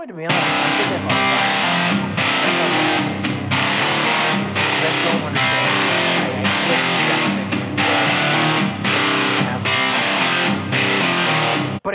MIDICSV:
0, 0, Header, 1, 2, 480
1, 0, Start_track
1, 0, Key_signature, -3, "minor"
1, 0, Tempo, 535714
1, 259, Time_signature, 4, 2, 24, 8
1, 10567, End_track
2, 0, Start_track
2, 0, Title_t, "Distorted electric guitar"
2, 0, Program_c, 0, 30
2, 266, Note_on_c, 0, 36, 100
2, 269, Note_on_c, 0, 43, 92
2, 279, Note_on_c, 0, 48, 104
2, 735, Note_off_c, 0, 36, 0
2, 737, Note_off_c, 0, 43, 0
2, 742, Note_off_c, 0, 48, 0
2, 746, Note_on_c, 0, 43, 66
2, 748, Note_on_c, 0, 36, 65
2, 934, Note_off_c, 0, 43, 0
2, 936, Note_off_c, 0, 36, 0
2, 984, Note_on_c, 0, 48, 95
2, 993, Note_on_c, 0, 55, 103
2, 994, Note_on_c, 0, 60, 102
2, 1214, Note_off_c, 0, 48, 0
2, 1218, Note_off_c, 0, 55, 0
2, 1219, Note_off_c, 0, 60, 0
2, 1221, Note_on_c, 0, 36, 83
2, 1233, Note_on_c, 0, 43, 81
2, 1234, Note_on_c, 0, 48, 99
2, 1453, Note_off_c, 0, 36, 0
2, 1454, Note_off_c, 0, 48, 0
2, 1459, Note_off_c, 0, 43, 0
2, 1461, Note_on_c, 0, 41, 86
2, 1465, Note_on_c, 0, 48, 85
2, 1470, Note_on_c, 0, 53, 90
2, 1692, Note_off_c, 0, 41, 0
2, 1694, Note_off_c, 0, 48, 0
2, 1697, Note_off_c, 0, 53, 0
2, 1715, Note_on_c, 0, 36, 59
2, 1720, Note_on_c, 0, 43, 67
2, 1899, Note_off_c, 0, 36, 0
2, 1901, Note_off_c, 0, 43, 0
2, 1948, Note_on_c, 0, 36, 86
2, 1948, Note_on_c, 0, 43, 94
2, 1959, Note_on_c, 0, 48, 101
2, 2176, Note_off_c, 0, 36, 0
2, 2176, Note_off_c, 0, 43, 0
2, 2182, Note_off_c, 0, 48, 0
2, 2186, Note_on_c, 0, 41, 89
2, 2200, Note_on_c, 0, 48, 101
2, 2205, Note_on_c, 0, 53, 113
2, 2415, Note_off_c, 0, 41, 0
2, 2422, Note_off_c, 0, 48, 0
2, 2424, Note_off_c, 0, 53, 0
2, 2432, Note_on_c, 0, 39, 77
2, 2433, Note_on_c, 0, 46, 85
2, 2439, Note_on_c, 0, 51, 101
2, 2658, Note_off_c, 0, 39, 0
2, 2658, Note_off_c, 0, 46, 0
2, 2662, Note_off_c, 0, 51, 0
2, 2673, Note_on_c, 0, 36, 63
2, 2675, Note_on_c, 0, 43, 71
2, 2858, Note_off_c, 0, 36, 0
2, 2858, Note_off_c, 0, 43, 0
2, 2907, Note_on_c, 0, 36, 68
2, 2913, Note_on_c, 0, 43, 78
2, 3094, Note_off_c, 0, 36, 0
2, 3098, Note_off_c, 0, 43, 0
2, 3147, Note_on_c, 0, 36, 98
2, 3155, Note_on_c, 0, 43, 82
2, 3157, Note_on_c, 0, 48, 95
2, 3376, Note_off_c, 0, 36, 0
2, 3379, Note_off_c, 0, 43, 0
2, 3380, Note_off_c, 0, 48, 0
2, 3381, Note_on_c, 0, 38, 98
2, 3385, Note_on_c, 0, 45, 86
2, 3392, Note_on_c, 0, 50, 92
2, 3612, Note_off_c, 0, 38, 0
2, 3614, Note_off_c, 0, 45, 0
2, 3618, Note_off_c, 0, 50, 0
2, 3618, Note_on_c, 0, 39, 94
2, 3630, Note_on_c, 0, 46, 99
2, 3636, Note_on_c, 0, 51, 108
2, 3848, Note_off_c, 0, 39, 0
2, 3851, Note_off_c, 0, 46, 0
2, 3852, Note_on_c, 0, 36, 64
2, 3854, Note_on_c, 0, 43, 69
2, 3860, Note_off_c, 0, 51, 0
2, 4047, Note_off_c, 0, 36, 0
2, 4048, Note_off_c, 0, 43, 0
2, 4082, Note_on_c, 0, 36, 95
2, 4088, Note_on_c, 0, 43, 99
2, 4099, Note_on_c, 0, 48, 101
2, 4562, Note_off_c, 0, 36, 0
2, 4565, Note_off_c, 0, 43, 0
2, 4571, Note_off_c, 0, 48, 0
2, 4575, Note_on_c, 0, 36, 63
2, 4579, Note_on_c, 0, 43, 68
2, 4768, Note_off_c, 0, 36, 0
2, 4770, Note_off_c, 0, 43, 0
2, 4804, Note_on_c, 0, 48, 88
2, 4815, Note_on_c, 0, 55, 90
2, 4817, Note_on_c, 0, 60, 95
2, 5043, Note_off_c, 0, 48, 0
2, 5049, Note_off_c, 0, 55, 0
2, 5050, Note_off_c, 0, 60, 0
2, 5057, Note_on_c, 0, 36, 85
2, 5064, Note_on_c, 0, 43, 87
2, 5074, Note_on_c, 0, 48, 94
2, 5275, Note_off_c, 0, 48, 0
2, 5277, Note_off_c, 0, 36, 0
2, 5280, Note_on_c, 0, 41, 92
2, 5282, Note_off_c, 0, 43, 0
2, 5286, Note_on_c, 0, 48, 89
2, 5291, Note_on_c, 0, 53, 84
2, 5521, Note_off_c, 0, 41, 0
2, 5524, Note_off_c, 0, 48, 0
2, 5527, Note_off_c, 0, 53, 0
2, 5534, Note_on_c, 0, 43, 72
2, 5540, Note_on_c, 0, 36, 60
2, 5727, Note_off_c, 0, 43, 0
2, 5730, Note_off_c, 0, 36, 0
2, 5776, Note_on_c, 0, 36, 88
2, 5780, Note_on_c, 0, 43, 81
2, 5788, Note_on_c, 0, 48, 100
2, 6000, Note_off_c, 0, 48, 0
2, 6002, Note_off_c, 0, 36, 0
2, 6006, Note_on_c, 0, 41, 79
2, 6007, Note_off_c, 0, 43, 0
2, 6010, Note_on_c, 0, 48, 93
2, 6020, Note_on_c, 0, 53, 103
2, 6244, Note_off_c, 0, 41, 0
2, 6246, Note_off_c, 0, 48, 0
2, 6249, Note_on_c, 0, 39, 90
2, 6251, Note_off_c, 0, 53, 0
2, 6257, Note_on_c, 0, 46, 82
2, 6263, Note_on_c, 0, 51, 96
2, 6485, Note_off_c, 0, 39, 0
2, 6489, Note_off_c, 0, 46, 0
2, 6492, Note_off_c, 0, 51, 0
2, 6496, Note_on_c, 0, 36, 62
2, 6504, Note_on_c, 0, 43, 66
2, 6688, Note_off_c, 0, 36, 0
2, 6692, Note_off_c, 0, 43, 0
2, 6738, Note_on_c, 0, 36, 59
2, 6740, Note_on_c, 0, 43, 73
2, 6929, Note_off_c, 0, 36, 0
2, 6930, Note_off_c, 0, 43, 0
2, 6971, Note_on_c, 0, 36, 85
2, 6978, Note_on_c, 0, 43, 95
2, 6987, Note_on_c, 0, 48, 90
2, 7206, Note_off_c, 0, 36, 0
2, 7209, Note_off_c, 0, 43, 0
2, 7214, Note_off_c, 0, 48, 0
2, 7224, Note_on_c, 0, 38, 85
2, 7230, Note_on_c, 0, 45, 85
2, 7242, Note_on_c, 0, 50, 93
2, 7452, Note_off_c, 0, 38, 0
2, 7455, Note_off_c, 0, 45, 0
2, 7460, Note_on_c, 0, 39, 93
2, 7461, Note_off_c, 0, 50, 0
2, 7470, Note_on_c, 0, 46, 87
2, 7474, Note_on_c, 0, 51, 93
2, 7684, Note_off_c, 0, 39, 0
2, 7688, Note_on_c, 0, 36, 61
2, 7694, Note_off_c, 0, 46, 0
2, 7697, Note_off_c, 0, 51, 0
2, 7698, Note_on_c, 0, 43, 70
2, 7883, Note_off_c, 0, 36, 0
2, 7888, Note_off_c, 0, 43, 0
2, 7924, Note_on_c, 0, 36, 85
2, 7930, Note_on_c, 0, 48, 101
2, 7931, Note_on_c, 0, 43, 101
2, 8400, Note_off_c, 0, 43, 0
2, 8402, Note_off_c, 0, 36, 0
2, 8405, Note_off_c, 0, 48, 0
2, 8411, Note_on_c, 0, 43, 67
2, 8414, Note_on_c, 0, 36, 65
2, 8604, Note_off_c, 0, 43, 0
2, 8606, Note_off_c, 0, 36, 0
2, 8652, Note_on_c, 0, 48, 86
2, 8655, Note_on_c, 0, 55, 99
2, 8665, Note_on_c, 0, 60, 109
2, 8885, Note_on_c, 0, 36, 80
2, 8886, Note_off_c, 0, 48, 0
2, 8887, Note_off_c, 0, 55, 0
2, 8892, Note_off_c, 0, 60, 0
2, 8899, Note_on_c, 0, 48, 84
2, 8900, Note_on_c, 0, 43, 86
2, 9122, Note_off_c, 0, 36, 0
2, 9123, Note_off_c, 0, 48, 0
2, 9130, Note_off_c, 0, 43, 0
2, 9133, Note_on_c, 0, 41, 82
2, 9134, Note_on_c, 0, 48, 84
2, 9143, Note_on_c, 0, 53, 106
2, 9363, Note_off_c, 0, 41, 0
2, 9367, Note_off_c, 0, 48, 0
2, 9367, Note_on_c, 0, 36, 65
2, 9371, Note_off_c, 0, 53, 0
2, 9374, Note_on_c, 0, 43, 71
2, 9562, Note_off_c, 0, 36, 0
2, 9566, Note_off_c, 0, 43, 0
2, 9608, Note_on_c, 0, 36, 90
2, 9616, Note_on_c, 0, 43, 90
2, 9623, Note_on_c, 0, 48, 92
2, 9844, Note_off_c, 0, 36, 0
2, 9848, Note_off_c, 0, 43, 0
2, 9851, Note_off_c, 0, 48, 0
2, 9858, Note_on_c, 0, 41, 91
2, 9864, Note_on_c, 0, 48, 103
2, 9870, Note_on_c, 0, 53, 105
2, 10086, Note_off_c, 0, 41, 0
2, 10090, Note_on_c, 0, 39, 85
2, 10091, Note_off_c, 0, 48, 0
2, 10095, Note_off_c, 0, 53, 0
2, 10096, Note_on_c, 0, 46, 86
2, 10106, Note_on_c, 0, 51, 99
2, 10325, Note_off_c, 0, 39, 0
2, 10327, Note_off_c, 0, 46, 0
2, 10332, Note_off_c, 0, 51, 0
2, 10339, Note_on_c, 0, 36, 64
2, 10346, Note_on_c, 0, 43, 74
2, 10528, Note_off_c, 0, 36, 0
2, 10532, Note_off_c, 0, 43, 0
2, 10567, End_track
0, 0, End_of_file